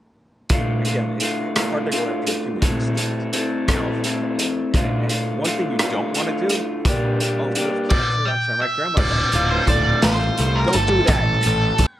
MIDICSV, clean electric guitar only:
0, 0, Header, 1, 2, 480
1, 0, Start_track
1, 0, Key_signature, -1, "minor"
1, 0, Tempo, 705053
1, 344, Time_signature, 6, 3, 24, 8
1, 8078, End_track
2, 0, Start_track
2, 0, Title_t, "Clean electric guitar"
2, 0, Program_c, 0, 27
2, 342, Note_on_c, 0, 38, 74
2, 347, Note_on_c, 0, 45, 71
2, 349, Note_on_c, 0, 50, 76
2, 354, Note_on_c, 0, 57, 77
2, 355, Note_on_c, 0, 65, 80
2, 581, Note_off_c, 0, 65, 0
2, 590, Note_on_c, 0, 65, 54
2, 594, Note_off_c, 0, 50, 0
2, 595, Note_off_c, 0, 57, 0
2, 598, Note_on_c, 0, 57, 50
2, 602, Note_on_c, 0, 50, 45
2, 819, Note_off_c, 0, 45, 0
2, 823, Note_off_c, 0, 38, 0
2, 825, Note_off_c, 0, 50, 0
2, 827, Note_on_c, 0, 45, 55
2, 830, Note_off_c, 0, 65, 0
2, 832, Note_off_c, 0, 57, 0
2, 833, Note_on_c, 0, 50, 61
2, 835, Note_on_c, 0, 57, 66
2, 838, Note_on_c, 0, 65, 57
2, 1056, Note_off_c, 0, 65, 0
2, 1063, Note_off_c, 0, 45, 0
2, 1064, Note_on_c, 0, 65, 79
2, 1065, Note_off_c, 0, 50, 0
2, 1066, Note_off_c, 0, 57, 0
2, 1068, Note_on_c, 0, 57, 68
2, 1071, Note_on_c, 0, 45, 63
2, 1073, Note_on_c, 0, 50, 66
2, 1077, Note_on_c, 0, 38, 58
2, 1299, Note_off_c, 0, 45, 0
2, 1303, Note_off_c, 0, 50, 0
2, 1307, Note_on_c, 0, 45, 61
2, 1308, Note_off_c, 0, 65, 0
2, 1311, Note_on_c, 0, 50, 62
2, 1312, Note_off_c, 0, 57, 0
2, 1314, Note_on_c, 0, 57, 62
2, 1316, Note_on_c, 0, 65, 71
2, 1551, Note_off_c, 0, 38, 0
2, 1768, Note_off_c, 0, 45, 0
2, 1774, Note_off_c, 0, 50, 0
2, 1776, Note_off_c, 0, 65, 0
2, 1776, Note_on_c, 0, 45, 80
2, 1782, Note_on_c, 0, 52, 75
2, 1786, Note_off_c, 0, 57, 0
2, 1786, Note_on_c, 0, 57, 73
2, 1789, Note_on_c, 0, 60, 79
2, 1789, Note_on_c, 0, 64, 78
2, 1790, Note_on_c, 0, 69, 87
2, 2013, Note_off_c, 0, 64, 0
2, 2013, Note_off_c, 0, 69, 0
2, 2016, Note_off_c, 0, 60, 0
2, 2016, Note_on_c, 0, 69, 65
2, 2021, Note_on_c, 0, 64, 62
2, 2024, Note_on_c, 0, 60, 55
2, 2026, Note_off_c, 0, 57, 0
2, 2029, Note_on_c, 0, 57, 46
2, 2260, Note_off_c, 0, 57, 0
2, 2260, Note_off_c, 0, 60, 0
2, 2261, Note_off_c, 0, 45, 0
2, 2262, Note_on_c, 0, 57, 59
2, 2264, Note_off_c, 0, 52, 0
2, 2265, Note_off_c, 0, 64, 0
2, 2268, Note_on_c, 0, 60, 61
2, 2273, Note_on_c, 0, 64, 60
2, 2277, Note_off_c, 0, 69, 0
2, 2280, Note_on_c, 0, 69, 66
2, 2500, Note_off_c, 0, 69, 0
2, 2506, Note_off_c, 0, 64, 0
2, 2508, Note_on_c, 0, 69, 75
2, 2510, Note_off_c, 0, 60, 0
2, 2511, Note_off_c, 0, 57, 0
2, 2514, Note_on_c, 0, 64, 70
2, 2518, Note_on_c, 0, 60, 69
2, 2519, Note_on_c, 0, 57, 66
2, 2521, Note_on_c, 0, 45, 65
2, 2524, Note_on_c, 0, 52, 72
2, 2742, Note_off_c, 0, 57, 0
2, 2746, Note_off_c, 0, 60, 0
2, 2750, Note_off_c, 0, 64, 0
2, 2750, Note_on_c, 0, 57, 63
2, 2751, Note_off_c, 0, 69, 0
2, 2754, Note_on_c, 0, 60, 60
2, 2758, Note_on_c, 0, 64, 60
2, 2760, Note_on_c, 0, 69, 64
2, 2994, Note_off_c, 0, 45, 0
2, 2995, Note_off_c, 0, 52, 0
2, 3214, Note_off_c, 0, 57, 0
2, 3216, Note_off_c, 0, 60, 0
2, 3218, Note_off_c, 0, 64, 0
2, 3219, Note_off_c, 0, 69, 0
2, 3227, Note_on_c, 0, 38, 84
2, 3231, Note_on_c, 0, 50, 85
2, 3233, Note_on_c, 0, 45, 78
2, 3235, Note_on_c, 0, 57, 78
2, 3240, Note_on_c, 0, 65, 82
2, 3459, Note_off_c, 0, 65, 0
2, 3462, Note_off_c, 0, 57, 0
2, 3467, Note_on_c, 0, 65, 61
2, 3470, Note_on_c, 0, 57, 55
2, 3472, Note_off_c, 0, 50, 0
2, 3480, Note_on_c, 0, 50, 49
2, 3697, Note_off_c, 0, 45, 0
2, 3702, Note_off_c, 0, 50, 0
2, 3706, Note_off_c, 0, 57, 0
2, 3706, Note_on_c, 0, 45, 62
2, 3707, Note_off_c, 0, 38, 0
2, 3710, Note_on_c, 0, 50, 67
2, 3713, Note_off_c, 0, 65, 0
2, 3714, Note_on_c, 0, 57, 67
2, 3721, Note_on_c, 0, 65, 64
2, 3941, Note_off_c, 0, 57, 0
2, 3941, Note_off_c, 0, 65, 0
2, 3948, Note_off_c, 0, 50, 0
2, 3949, Note_off_c, 0, 45, 0
2, 3949, Note_on_c, 0, 57, 73
2, 3949, Note_on_c, 0, 65, 79
2, 3956, Note_on_c, 0, 50, 73
2, 3957, Note_on_c, 0, 45, 61
2, 3961, Note_on_c, 0, 38, 61
2, 4178, Note_off_c, 0, 45, 0
2, 4181, Note_off_c, 0, 50, 0
2, 4185, Note_off_c, 0, 57, 0
2, 4186, Note_on_c, 0, 45, 67
2, 4189, Note_on_c, 0, 50, 67
2, 4192, Note_off_c, 0, 65, 0
2, 4193, Note_on_c, 0, 57, 68
2, 4200, Note_on_c, 0, 65, 75
2, 4434, Note_off_c, 0, 38, 0
2, 4652, Note_off_c, 0, 45, 0
2, 4654, Note_off_c, 0, 50, 0
2, 4656, Note_off_c, 0, 57, 0
2, 4659, Note_off_c, 0, 65, 0
2, 4670, Note_on_c, 0, 43, 78
2, 4672, Note_on_c, 0, 50, 78
2, 4674, Note_on_c, 0, 55, 78
2, 4679, Note_on_c, 0, 58, 89
2, 4680, Note_on_c, 0, 62, 88
2, 4682, Note_on_c, 0, 67, 88
2, 4900, Note_off_c, 0, 67, 0
2, 4905, Note_off_c, 0, 62, 0
2, 4909, Note_off_c, 0, 58, 0
2, 4909, Note_on_c, 0, 67, 64
2, 4911, Note_off_c, 0, 55, 0
2, 4913, Note_on_c, 0, 62, 57
2, 4917, Note_on_c, 0, 58, 57
2, 4919, Note_on_c, 0, 55, 51
2, 5137, Note_off_c, 0, 58, 0
2, 5138, Note_off_c, 0, 55, 0
2, 5143, Note_off_c, 0, 62, 0
2, 5146, Note_on_c, 0, 55, 59
2, 5146, Note_on_c, 0, 58, 62
2, 5149, Note_off_c, 0, 43, 0
2, 5149, Note_off_c, 0, 50, 0
2, 5150, Note_off_c, 0, 67, 0
2, 5151, Note_on_c, 0, 62, 67
2, 5158, Note_on_c, 0, 67, 72
2, 5372, Note_off_c, 0, 55, 0
2, 5372, Note_off_c, 0, 58, 0
2, 5375, Note_off_c, 0, 62, 0
2, 5378, Note_off_c, 0, 67, 0
2, 6112, Note_on_c, 0, 38, 70
2, 6362, Note_on_c, 0, 65, 67
2, 6593, Note_on_c, 0, 57, 59
2, 6824, Note_off_c, 0, 65, 0
2, 6832, Note_on_c, 0, 65, 70
2, 7070, Note_off_c, 0, 57, 0
2, 7072, Note_on_c, 0, 57, 56
2, 7309, Note_off_c, 0, 38, 0
2, 7313, Note_on_c, 0, 50, 56
2, 7549, Note_off_c, 0, 65, 0
2, 7550, Note_off_c, 0, 50, 0
2, 7554, Note_on_c, 0, 45, 67
2, 7788, Note_on_c, 0, 69, 66
2, 8078, Note_off_c, 0, 45, 0
2, 8078, Note_off_c, 0, 57, 0
2, 8078, Note_off_c, 0, 69, 0
2, 8078, End_track
0, 0, End_of_file